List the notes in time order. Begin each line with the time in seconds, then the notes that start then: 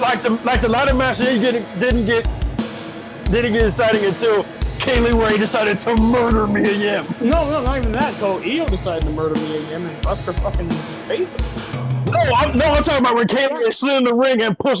0.04 snare
0.55 kick, crash
0.89 kick
1.22 snare, crash
1.90 kick, crash
2.25 kick
2.42 kick
2.59 snare, crash
2.75 snare
3.26 kick, crash
3.60 kick
3.93 snare, crash
4.62 kick, crash
4.95 kick
5.12 kick
5.29 snare, crash
5.97 kick, crash
6.31 kick
6.64 snare, crash
7.32 kick, crash
7.66 kick
7.83 kick
8.00 snare, crash
8.17 snare
8.68 kick, crash
9.02 kick
9.35 snare, crash
10.03 kick, crash
10.37 kick
10.54 kick
10.70 snare, crash
10.88 snare
11.39 kick, snare
11.56 snare
11.73 high tom
11.90 high tom
12.07 mid tom
12.24 mid tom
12.41 floor tom
12.57 floor tom
12.75 kick, ride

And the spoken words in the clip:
Like the like the ladder match didn't get didn't get didn't get exciting until Kaylee Ray decided to murder Mia Yim. No, no, not even that. Until Io decided to murder Mia Yim and bust her fucking face open. No, I'm no, I'm talking about when Kaylee Ray slid in the ring and pushed